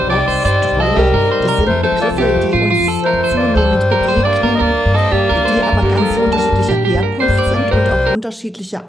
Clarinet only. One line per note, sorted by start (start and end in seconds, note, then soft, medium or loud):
0.09 0.42 D5 loud
0.44 0.83 D5 medium
0.81 0.98 D#5 medium
0.98 1.63 A#4 medium
1.67 1.82 C5 medium
1.84 2.00 C5 medium
2.02 2.09 D5 medium
2.21 2.56 C5 medium
3.04 3.36 C5 medium
3.37 3.56 D5 medium
3.55 4.25 C5 medium
4.24 4.53 D5 loud
4.55 4.62 D#5 medium
4.60 4.97 D5 loud
4.95 5.13 D#5 medium
5.11 5.81 D5 loud
5.82 6.04 G4 medium
6.02 6.19 A4 medium
6.18 6.35 A#4 medium
6.38 6.73 A#4 medium
7.21 7.56 C5 loud
7.54 7.70 D5 medium
7.71 8.15 C5 loud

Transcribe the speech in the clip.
Bots, Trolle. Das sind Begriffe, die uns zunehmend begegnen, die aber ganz unterschiedlicher Herkunft sind und auch unterschiedliche